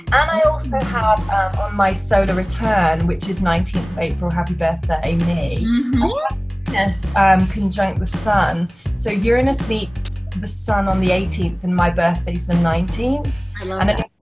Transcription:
0.07 0.26 B1 loud
0.07 kick loud
0.07 closed hi-hat medium
0.44 1.14 B1 medium
0.44 closed hi-hat medium
0.64 closed hi-hat soft
0.80 snare loud
0.80 closed hi-hat medium
1.01 kick medium
1.17 1.90 F#1 medium
1.17 snare soft
1.17 closed hi-hat medium
1.53 kick loud
1.53 open hi-hat medium
1.90 2.09 F#1 loud
1.90 closed hi-hat medium
2.11 2.43 A1 medium
2.11 kick medium
2.27 snare loud
2.27 closed hi-hat medium
2.48 2.97 B1 medium
2.63 snare loud
2.63 closed hi-hat medium
3.00 3.18 F#1 medium
3.00 kick loud
3.00 closed hi-hat medium
3.22 snare soft
3.37 4.07 F#1 medium
3.37 closed hi-hat medium
3.57 kick medium
3.73 snare medium
3.73 closed hi-hat medium
4.10 5.00 C#2 loud
4.10 closed hi-hat medium
4.31 closed hi-hat soft
4.47 closed hi-hat medium
4.83 kick loud
4.83 closed hi-hat medium
5.04 5.36 F#1 medium
5.04 snare soft
5.20 snare loud
5.20 closed hi-hat medium
5.41 5.55 B1 loud
5.56 kick medium
5.56 closed hi-hat medium
5.93 6.11 F#1 medium
5.93 kick loud
5.93 closed hi-hat medium
6.30 7.00 F#1 medium
6.30 closed hi-hat medium
6.50 closed hi-hat soft
6.66 snare loud
6.66 closed hi-hat medium
6.87 kick medium
7.03 7.93 C#2 loud
7.03 snare soft
7.03 closed hi-hat medium
7.39 kick loud
7.39 open hi-hat medium
7.76 closed hi-hat medium
7.96 8.28 F#1 medium
7.96 kick medium
8.12 snare loud
8.12 closed hi-hat medium
8.33 8.47 B1 loud
8.49 closed hi-hat medium
8.69 closed hi-hat soft
8.86 9.04 B1 loud
8.86 kick loud
8.86 closed hi-hat medium
9.08 snare soft
9.22 9.93 B1 medium
9.22 closed hi-hat medium
9.43 kick medium
9.59 snare loud
9.59 closed hi-hat medium
9.95 10.85 F#1 loud
9.95 closed hi-hat medium
10.16 closed hi-hat soft
10.32 closed hi-hat medium
10.68 kick loud
10.68 closed hi-hat medium
10.90 11.21 B1 medium
10.90 snare soft
11.05 snare loud
11.05 closed hi-hat medium
11.26 11.40 D#2 loud
11.42 kick medium
11.42 closed hi-hat medium
11.78 11.97 B1 loud
11.78 kick loud
11.78 closed hi-hat medium
12.15 12.85 B1 medium
12.15 closed hi-hat medium
12.35 closed hi-hat soft
12.51 snare loud
12.51 closed hi-hat medium
12.72 kick medium
12.88 13.78 F#1 loud
12.88 snare soft
12.88 closed hi-hat medium
13.25 kick loud
13.25 open hi-hat medium
13.61 closed hi-hat medium
13.82 14.02 B1 medium
13.82 kick medium
13.97 snare loud
13.97 closed hi-hat medium

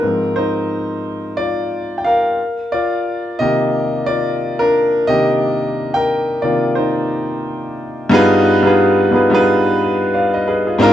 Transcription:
0.00 2.34 G#2 medium
0.00 2.35 F3 soft
0.00 2.35 C4 medium
0.00 0.33 D#4 medium
0.00 0.38 A#4 loud
0.36 1.34 D#4 medium
0.36 1.40 C5 medium
1.37 1.95 F4 medium
1.37 2.00 D5 medium
1.98 2.04 G5 medium
2.04 2.55 A#4 medium
2.04 2.54 F5 medium
2.72 3.36 F4 medium
2.72 3.41 D5 medium
3.39 5.07 C3 medium
3.39 5.07 D#3 soft
3.39 5.08 A#3 medium
3.39 4.04 G4 medium
3.39 4.02 D#5 medium
4.06 4.57 F4 medium
4.06 4.61 D5 loud
4.59 5.05 D4 medium
4.59 5.04 A#4 loud
5.07 6.05 C3 medium
5.07 6.05 D#3 medium
5.07 6.06 A#3 medium
5.07 5.91 G4 medium
5.07 5.97 D#5 loud
5.94 6.40 A#4 medium
5.94 6.39 G5 loud
6.42 6.73 C3 soft
6.42 6.73 D#3 soft
6.42 6.73 A#3 soft
6.42 6.75 F4 medium
6.42 6.74 D5 medium
6.75 7.74 D#4 medium
6.75 7.73 C5 medium
8.10 8.59 G2 loud
8.10 8.60 B3 loud
8.10 8.60 D#4 loud
8.10 8.61 F4 loud
8.10 8.61 G#4 loud
8.14 8.61 B4 loud
8.63 9.08 G2 medium
8.63 9.09 B3 medium
8.63 9.09 D#4 medium
8.63 9.10 F4 medium
8.63 9.10 G#4 medium
8.67 9.11 B4 loud
9.11 9.29 G2 medium
9.11 9.29 B3 medium
9.11 9.30 D#4 medium
9.11 9.31 F4 medium
9.11 9.31 G#4 medium
9.16 9.32 B4 medium
9.30 10.54 G2 loud
9.30 10.55 B3 medium
9.30 10.55 D#4 medium
9.30 10.14 F4 medium
9.30 10.14 G#4 medium
9.35 10.15 B4 loud
10.14 10.32 D5 medium
10.14 10.32 F5 medium
10.34 10.46 B4 medium
10.34 10.47 D#5 medium
10.48 10.65 G#4 medium
10.48 10.66 B4 medium
10.67 10.81 F4 medium
10.67 10.93 G#4 medium
10.79 10.93 G#2 loud
10.79 10.93 C4 loud
10.79 10.93 D4 loud
10.79 10.93 D#4 loud
10.79 10.93 F4 loud
10.83 10.93 A#4 loud

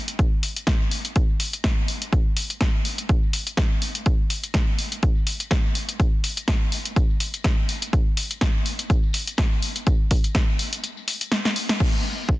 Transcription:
0.08 closed hi-hat medium
0.08 tambourine soft
0.19 kick loud
0.19 closed hi-hat medium
0.43 open hi-hat loud
0.43 tambourine loud
0.56 closed hi-hat medium
0.56 tambourine soft
0.67 kick loud
0.67 snare loud
0.67 closed hi-hat soft
0.91 open hi-hat medium
0.91 tambourine medium
1.05 closed hi-hat medium
1.05 tambourine soft
1.16 kick loud
1.16 closed hi-hat soft
1.29 tambourine soft
1.40 open hi-hat loud
1.40 tambourine loud
1.53 closed hi-hat medium
1.53 tambourine soft
1.64 kick loud
1.64 snare loud
1.64 closed hi-hat soft
1.77 tambourine soft
1.87 open hi-hat medium
1.87 tambourine medium
2.02 closed hi-hat medium
2.02 tambourine soft
2.13 kick loud
2.13 closed hi-hat soft
2.37 open hi-hat loud
2.37 tambourine loud
2.50 closed hi-hat medium
2.50 tambourine soft
2.61 kick loud
2.61 snare loud
2.61 closed hi-hat soft
2.74 tambourine soft
2.85 open hi-hat medium
2.85 tambourine medium
2.98 closed hi-hat medium
2.98 tambourine soft
3.09 kick loud
3.09 closed hi-hat soft
3.23 tambourine soft
3.33 open hi-hat loud
3.33 tambourine loud
3.47 closed hi-hat medium
3.47 tambourine soft
3.57 kick loud
3.57 snare loud
3.57 closed hi-hat soft
3.71 tambourine soft
3.82 open hi-hat medium
3.82 tambourine medium
3.95 closed hi-hat medium
3.95 tambourine soft
4.06 kick loud
4.06 closed hi-hat soft
4.06 tambourine medium
4.30 open hi-hat loud
4.30 tambourine medium
4.43 closed hi-hat medium
4.43 tambourine soft
4.54 kick loud
4.54 snare loud
4.54 closed hi-hat soft
4.78 open hi-hat medium
4.78 tambourine medium
4.92 closed hi-hat medium
4.92 tambourine soft
5.03 kick loud
5.03 closed hi-hat soft
5.15 tambourine soft
5.27 open hi-hat loud
5.27 tambourine medium
5.40 closed hi-hat medium
5.40 tambourine soft
5.51 kick loud
5.51 snare loud
5.51 closed hi-hat soft
5.65 tambourine soft
5.75 open hi-hat medium
5.75 tambourine medium
5.88 closed hi-hat medium
5.88 tambourine soft
6.00 kick loud
6.00 closed hi-hat medium
6.24 open hi-hat loud
6.24 tambourine medium
6.36 closed hi-hat medium
6.36 tambourine soft
6.48 kick loud
6.48 snare loud
6.48 closed hi-hat medium
6.72 open hi-hat medium
6.72 tambourine medium
6.85 closed hi-hat medium
6.85 tambourine soft
6.96 kick loud
6.96 closed hi-hat soft
6.96 tambourine medium
7.10 tambourine soft
7.20 open hi-hat loud
7.20 tambourine medium
7.34 closed hi-hat medium
7.34 tambourine soft
7.44 kick loud
7.44 snare loud
7.44 closed hi-hat medium
7.58 tambourine soft
7.69 open hi-hat medium
7.69 tambourine medium
7.82 closed hi-hat medium
7.82 tambourine soft
7.93 kick loud
7.93 closed hi-hat medium
8.17 open hi-hat loud
8.17 tambourine medium
8.30 closed hi-hat medium
8.30 tambourine soft
8.41 kick loud
8.41 snare loud
8.41 closed hi-hat medium
8.65 open hi-hat medium
8.65 tambourine medium
8.79 closed hi-hat medium
8.79 tambourine soft
8.90 kick loud
8.90 closed hi-hat medium
8.90 tambourine medium
9.03 tambourine soft
9.13 open hi-hat medium
9.13 tambourine medium
9.27 closed hi-hat medium
9.27 tambourine soft
9.37 kick loud
9.37 snare loud
9.37 closed hi-hat medium
9.37 tambourine soft
9.52 tambourine soft
9.62 open hi-hat medium
9.62 tambourine medium
9.76 closed hi-hat medium
9.76 tambourine soft
9.87 kick loud
9.87 closed hi-hat medium
9.87 tambourine soft
10.11 kick medium
10.11 open hi-hat loud
10.11 tambourine medium
10.24 closed hi-hat medium
10.24 tambourine soft
10.35 kick loud
10.35 snare loud
10.35 closed hi-hat medium
10.35 tambourine medium
10.49 tambourine soft
10.59 open hi-hat medium
10.59 tambourine medium
10.73 closed hi-hat medium
10.73 tambourine soft
10.84 closed hi-hat medium
10.84 tambourine medium
10.97 tambourine soft
11.08 open hi-hat loud
11.08 tambourine medium
11.21 closed hi-hat medium
11.21 tambourine soft
11.32 snare loud
11.32 closed hi-hat medium
11.32 tambourine soft
11.45 snare medium
11.45 tambourine soft
11.56 open hi-hat medium
11.56 tambourine medium
11.69 snare loud
11.69 closed hi-hat medium
11.80 kick loud
11.80 crash medium
12.29 kick loud

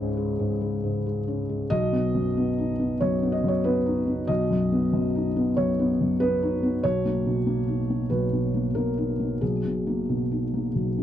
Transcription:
0.00 0.36 C#2 medium
0.00 0.39 G#2 medium
0.00 0.17 G#3 soft
0.00 0.30 C#4 soft
0.00 1.05 G#4 medium
0.17 0.52 G#3 soft
0.39 0.74 G#2 soft
0.61 0.96 G#3 soft
0.84 1.19 G#2 soft
1.06 1.41 G#3 soft
1.28 1.63 C#4 soft
1.49 1.71 G#3 soft
1.70 2.97 B1 medium
1.70 3.00 D#5 loud
1.93 2.27 B3 soft
2.15 2.49 F#2 soft
2.37 2.71 B3 soft
2.58 2.93 D#4 soft
2.80 3.14 B3 soft
3.01 3.36 F#2 soft
3.01 3.33 C#5 medium
3.23 3.57 B3 soft
3.32 3.49 D#5 medium
3.44 3.78 F#2 soft
3.48 3.65 C#5 medium
3.64 3.99 B3 medium
3.64 4.29 B4 medium
3.86 4.20 D#4 soft
4.07 4.42 B3 soft
4.27 5.53 B1 medium
4.27 5.56 D#5 medium
4.50 4.85 F#2 soft
4.72 5.06 B3 soft
4.94 5.27 F#2 medium
5.15 5.49 D#4 soft
5.36 5.70 B3 soft
5.57 5.91 F#2 soft
5.57 6.20 C#5 medium
5.79 6.12 B3 medium
6.01 6.33 F#2 soft
6.20 6.54 B3 medium
6.20 6.83 B4 medium
6.43 6.75 D#4 soft
6.63 6.83 B3 soft
6.83 8.06 B1 medium
6.83 8.10 C#5 loud
7.05 7.38 A#3 soft
7.26 7.59 B2 soft
7.47 7.80 A#3 medium
7.68 8.01 D#4 soft
7.90 8.23 A#3 soft
8.10 9.38 B1 medium
8.10 8.74 B4 medium
8.33 8.66 B2 soft
8.54 8.88 A#3 soft
8.75 9.11 B2 soft
8.75 9.41 A#4 medium
8.98 9.33 D#4 soft
9.20 9.55 A#3 soft
9.41 10.71 B1 soft
9.41 11.02 G#4 medium
9.65 10.00 B2 soft
9.87 10.22 A#3 soft
10.09 10.44 B2 soft
10.32 10.66 D#4 soft
10.54 10.88 A#3 soft
10.75 11.02 B1 soft
10.98 11.02 B2 soft

